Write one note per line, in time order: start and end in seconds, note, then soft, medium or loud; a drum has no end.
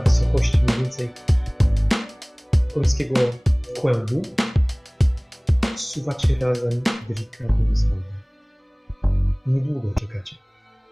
0.06 0.47 A#1 loud
0.06 kick loud
0.06 closed hi-hat medium
0.23 closed hi-hat soft
0.37 closed hi-hat medium
0.53 kick loud
0.53 closed hi-hat medium
0.68 snare loud
0.68 closed hi-hat loud
0.85 closed hi-hat soft
0.99 closed hi-hat medium
1.16 closed hi-hat medium
1.28 kick loud
1.28 closed hi-hat medium
1.46 muted fingered electric bass stroke soft
1.46 closed hi-hat soft
1.60 1.87 G#1 medium
1.60 kick loud
1.60 closed hi-hat medium
1.77 closed hi-hat medium
1.91 snare loud
1.91 closed hi-hat loud
2.09 closed hi-hat soft
2.22 closed hi-hat medium
2.38 closed hi-hat soft
2.53 kick loud
2.53 closed hi-hat medium
2.70 closed hi-hat soft
2.84 kick medium
2.84 closed hi-hat medium
3.00 closed hi-hat medium
3.15 snare loud
3.15 closed hi-hat medium
3.32 closed hi-hat soft
3.46 kick loud
3.46 closed hi-hat medium
3.64 closed hi-hat soft
3.75 closed hi-hat medium
3.93 closed hi-hat soft
4.08 closed hi-hat medium
4.24 closed hi-hat medium
4.38 snare loud
4.38 closed hi-hat medium
4.56 kick loud
4.69 closed hi-hat medium
4.86 closed hi-hat soft
5.01 kick loud
5.01 closed hi-hat medium
5.17 closed hi-hat soft
5.32 closed hi-hat medium
5.47 kick loud
5.47 closed hi-hat medium
5.63 snare loud
5.63 closed hi-hat medium
5.79 closed hi-hat soft
5.93 closed hi-hat medium
6.11 closed hi-hat soft
6.23 kick medium
6.23 closed hi-hat medium
6.41 closed hi-hat soft
6.55 closed hi-hat medium
6.71 closed hi-hat medium
6.85 snare loud
6.85 closed hi-hat medium
7.17 closed hi-hat medium
7.33 closed hi-hat soft
7.49 7.89 G#1 medium
8.89 muted fingered electric bass stroke soft
9.03 9.29 F#1 medium